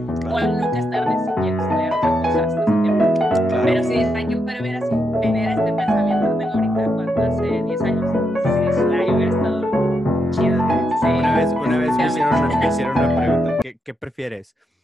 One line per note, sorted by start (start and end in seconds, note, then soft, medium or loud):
0.09 0.36 E2 medium
0.31 0.42 G#4 soft
0.31 0.42 E5 medium
0.41 0.59 E3 soft
0.41 0.59 G#3 soft
0.41 0.60 B3 soft
0.41 0.62 A4 soft
0.41 0.63 F#5 medium
0.62 0.93 B4 medium
0.62 0.95 G#5 medium
0.72 1.00 B2 medium
0.94 1.06 A4 medium
0.94 1.05 F#5 medium
1.05 1.23 D#3 soft
1.05 1.23 A3 soft
1.05 1.23 B3 soft
1.05 1.26 D#5 medium
1.05 1.27 A5 medium
1.27 1.38 A4 soft
1.27 1.38 F#5 medium
1.37 1.65 F#2 medium
1.59 1.70 B4 soft
1.59 1.70 G#5 medium
1.70 1.88 D#3 soft
1.70 1.88 B3 soft
1.70 1.91 D#5 medium
1.70 1.91 A5 medium
1.91 2.02 D#5 medium
1.91 2.02 B5 loud
2.03 2.30 E2 medium
2.03 2.23 C#5 medium
2.03 2.24 A5 loud
2.24 2.34 B4 medium
2.24 2.35 G#5 loud
2.34 2.52 E3 soft
2.34 2.52 B3 soft
2.34 2.55 E4 medium
2.34 2.56 B4 medium
2.57 2.87 G#4 medium
2.57 2.89 E5 medium
2.67 2.95 G#2 loud
2.89 2.99 F#4 medium
2.89 2.99 D#5 medium
2.99 3.17 E3 medium
2.99 3.17 B3 medium
2.99 3.18 E4 medium
2.99 3.20 G#4 medium
2.99 3.21 E5 loud
3.21 3.31 A4 medium
3.21 3.32 F#5 loud
3.30 3.58 F#2 medium
3.30 3.48 F#3 soft
3.30 3.49 A#3 soft
3.30 3.49 C#4 soft
3.30 3.52 A#4 medium
3.30 3.52 E5 medium
3.52 3.63 F#4 medium
3.52 3.63 D#5 medium
3.63 3.90 B2 medium
3.63 3.80 F#3 soft
3.63 3.81 B3 soft
3.63 3.84 E4 medium
3.63 3.85 C#5 medium
3.85 3.96 F#4 soft
3.85 3.96 D#5 medium
3.95 4.23 E2 medium
3.95 5.10 G#4 soft
3.95 5.12 E5 medium
4.27 4.45 G#3 soft
4.27 4.45 B3 soft
4.59 4.87 B2 medium
4.81 4.92 C#5 medium
4.91 5.17 D#1 soft
4.91 5.17 D#2 medium
4.91 5.13 D#5 medium
5.13 5.44 A4 soft
5.13 5.44 C#5 soft
5.13 5.45 E5 medium
5.24 5.51 A1 medium
5.24 5.51 A2 medium
5.46 5.57 F#5 medium
5.56 5.74 E3 soft
5.56 5.74 A3 soft
5.56 5.75 C#4 soft
5.56 5.77 A4 medium
5.56 5.77 C#5 medium
5.56 5.78 E5 medium
5.78 5.89 F#5 medium
5.88 6.15 G#1 medium
5.88 6.15 G#2 medium
5.88 6.09 D5 medium
5.88 6.09 E5 medium
5.88 6.09 G#5 medium
6.10 6.21 F#5 medium
6.21 6.38 E3 soft
6.21 6.39 B3 soft
6.21 6.39 D4 soft
6.21 6.41 G#4 medium
6.21 6.42 B4 medium
6.21 6.42 E5 medium
6.43 6.74 F#5 medium
6.54 6.81 A1 medium
6.54 6.81 A2 medium
6.75 7.05 A4 soft
6.75 7.05 C#5 soft
6.75 7.07 E5 medium
6.85 7.03 E3 soft
6.85 7.03 A3 soft
6.85 7.03 C#4 soft
7.07 7.16 C#5 medium
7.16 7.44 E1 medium
7.16 7.43 E2 medium
7.16 7.37 A4 medium
7.16 7.37 C#5 medium
7.16 7.38 E5 medium
7.38 7.49 G#4 medium
7.48 7.66 E3 soft
7.48 7.66 A3 soft
7.48 7.69 C#4 soft
7.48 7.69 E4 soft
7.48 7.70 A4 medium
7.70 8.02 B4 medium
7.80 8.08 F#1 medium
7.80 8.08 F#2 medium
8.02 8.13 C#5 medium
8.13 8.31 F#3 soft
8.13 8.31 A3 soft
8.13 8.32 C#4 soft
8.13 8.35 B4 medium
8.35 8.46 C#5 medium
8.44 8.72 F1 medium
8.44 8.72 F2 medium
8.44 8.67 D5 medium
8.67 8.78 C#5 medium
8.76 8.94 G#3 soft
8.76 8.95 B3 soft
8.76 8.95 C#4 soft
8.76 8.98 F4 medium
8.76 8.98 G#4 medium
8.76 8.98 B4 medium
8.98 9.29 F#4 soft
8.98 9.29 A4 medium
8.98 9.31 C#5 medium
9.08 9.36 F#1 medium
9.08 9.36 F#2 medium
9.31 9.63 B4 medium
9.40 9.58 F#3 medium
9.40 9.59 A3 medium
9.40 9.59 C#4 medium
9.63 9.73 A4 medium
9.72 10.00 C#2 medium
9.72 10.00 C#3 medium
9.72 9.94 F#4 medium
9.72 9.94 A4 medium
9.72 9.95 C#5 medium
10.05 10.31 F1 medium
10.05 10.31 F2 medium
10.37 10.65 F#1 medium
10.37 10.65 F#2 medium
10.59 10.70 A5 medium
10.70 10.87 F#3 medium
10.70 10.88 B3 medium
10.70 10.88 D#4 medium
10.70 10.91 G#5 medium
10.91 11.02 A5 medium
11.02 11.30 E1 medium
11.02 11.30 E2 medium
11.02 11.23 E5 medium
11.02 11.23 G#5 medium
11.02 11.24 B5 medium
11.23 11.35 A5 loud
11.34 11.52 G#3 soft
11.34 11.52 B3 soft
11.34 11.52 E4 medium
11.34 11.55 B4 medium
11.34 11.55 E5 medium
11.34 11.56 G#5 medium
11.56 11.67 B5 medium
11.66 11.94 B1 medium
11.66 11.94 B2 medium
11.88 11.99 A5 medium
11.99 12.16 F#3 soft
11.99 12.17 B3 medium
11.99 12.17 D#4 soft
11.99 12.21 G#5 loud
12.20 12.31 A5 loud
12.31 12.58 E1 medium
12.31 12.58 E2 medium
12.31 12.52 E5 medium
12.31 12.52 G#5 medium
12.31 12.53 B5 loud
12.53 12.64 A5 medium
12.62 12.80 G#3 soft
12.62 12.80 B3 soft
12.62 12.81 E4 soft
12.62 12.83 B4 medium
12.62 12.83 E5 medium
12.62 12.84 G#5 medium
12.85 12.96 B5 medium
12.95 13.23 E1 medium
12.95 13.23 E2 medium
12.95 13.16 D5 medium
12.95 13.16 E5 medium
12.95 13.17 G#5 loud
13.17 13.28 F#5 medium
13.27 13.45 E3 medium
13.27 13.46 B3 soft
13.27 13.46 D4 medium
13.27 13.48 G#4 medium
13.27 13.48 B4 medium
13.27 13.49 E5 medium
13.48 13.60 D5 medium
13.59 13.62 A1 medium
13.59 13.62 A2 medium